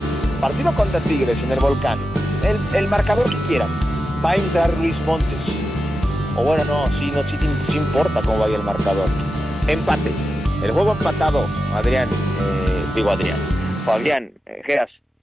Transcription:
Already playing: D2 D3 F3 A3 D4 F4 D6
0.22 D2 D3 F3 D4, kick, closed hi-hat
0.50 D2 D3 F3 F4, closed hi-hat
0.77 D2 D3 F3 A3 D4, kick, closed hi-hat
1.04 D2 D3 F3 A4, snare, closed hi-hat
1.31 D2 D3 F3 F4, closed hi-hat
1.59 G1 G2 D3 G3 D6, kick, closed hi-hat
1.88 G1 G2 D3, closed hi-hat
2.14 G1 G2 D3 F#4 F#6, snare, closed hi-hat
2.41 G1 G2 D3 G3 D4, kick, closed hi-hat
2.70 G1 G2 D3 F#4 F#6, closed hi-hat
2.97 G1 G2 D3 G3 D4, kick, closed hi-hat
3.25 G1 G2 D3 B4 E6, snare, closed hi-hat
3.53 E2 G2 D3 F#4 D6, closed hi-hat
3.80 D2 D3 F3 A3, kick, closed hi-hat
4.09 D2 D3 F3, closed hi-hat
4.36 D2 D3 F3 A3 F4, snare, closed hi-hat
4.63 D2 D3 F3 D4, kick, closed hi-hat
4.90 D2 D3 F3 F4, closed hi-hat
5.17 D2 D3 D4, kick, closed hi-hat
5.22 F3 A3
5.46 D2 D3 F3 A4, snare, closed hi-hat
5.74 D2 D3 F3 F4, closed hi-hat
6.02 G1 G2 D3 G3 D6, kick, closed hi-hat
6.30 G1 G2 D3, closed hi-hat
6.45 snare
6.57 G1 G2 D3 F#4, snare, closed hi-hat
6.62 F#6
6.84 G1 G2 D3 G3 D4, kick, closed hi-hat
7.12 G1 G2 D3 F#4 F#6, closed hi-hat
7.40 G1 G2 D3 G3 D4, kick, closed hi-hat
7.68 G1 G2 D3 B4 E6, snare, closed hi-hat
7.95 E2 G2 D3 F#4, closed hi-hat
7.99 D6
8.23 D2 D3 F3 A3, kick, closed hi-hat
8.51 D2 D3 F3, closed hi-hat
8.78 D2 D3 F3 A3 F4, snare, closed hi-hat
9.05 D2 D3 F3 D4, kick, closed hi-hat
9.33 D2 D3 F3 F4, closed hi-hat
9.62 D2 D3 F3 A3 D4, kick, closed hi-hat
9.89 D2 D3 F3 A4, snare, closed hi-hat
10.04 snare
10.17 D2 D3 F3 F4, closed hi-hat
10.45 G1 G2 D3 G3 D6, kick, closed hi-hat
10.72 G1 G2 D3, closed hi-hat
10.88 snare
11.00 G1 G2 D3 F#4 F#6, snare, closed hi-hat
11.28 G1 G2 D3 G3 D4 D6, kick, closed hi-hat
11.54 G1 G2 D3 F#4 D6, closed hi-hat
11.84 G1 G2 D3 G3 D4, kick, closed hi-hat
12.11 G1 G2 D3 B4, snare, closed hi-hat
12.26 snare
12.39 C#2 G2 D3 F#4 E6, closed hi-hat
12.67 D2 D3 F#3 A3 F#6, kick, closed hi-hat
12.94 D2 D3 F#3, closed hi-hat
13.10 snare
13.22 D2 D3 F#3 A3 F#4, snare, closed hi-hat
13.49 F#2 D3 F#3 C4, kick, closed hi-hat
13.77 D3 F#3 F#4
14.04 D3 F#3 A3 C4

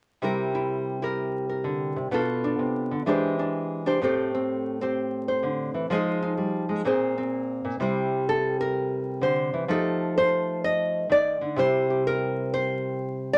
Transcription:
0.22 C3 G3 E4 G4 A#4
0.55 E4
1.02 E4 G4 A#4
1.49 A#4
1.64 D3
1.96 C3
2.11 B2 B3 D4 F4 A4
2.44 D4
2.59 C3
2.91 D3
3.06 E3 G#3 D4 G4 C5
3.39 D4
3.86 D4 G4 C5
4.01 A2 A3 C4 G4 C5
4.35 C4
4.81 C4 G4 C5
5.28 C5
5.43 D3
5.74 E3
5.90 F3 G#3 D#4 G#4 C5
6.22 D#4
6.38 G3
6.69 G#3
6.85 A#2 A#3 C4 G#4 C5
7.18 C4
7.65 A#2
7.80 C3 G3 E4 G4 C5
8.29 A4
8.61 A#4
9.21 D3 C5
9.54 E3
9.68 F3 A3 D#4 G4 A4
10.18 C5
10.64 D#5
11.09 D#3 D5
11.41 D3
11.56 C3 G3 E4 G4 C5
11.90 G4
12.07 A#4
12.54 C5
13.33 D5

